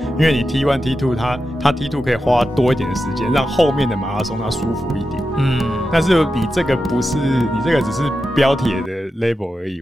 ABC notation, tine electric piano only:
X:1
M:4/4
L:1/8
Q:"Swing 16ths" 1/4=108
K:B
V:1 name="Tine electric piano"
[B,DEG]8 | [B,DFB]8 | [A,DFG]8 | [CDFA]8 |]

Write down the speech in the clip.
因为你 T one T two，他他 T two 可以花多一点的时间，让后面的马拉松他舒服一点。嗯，但是你这个不是，你这个只是标铁的 label 而已。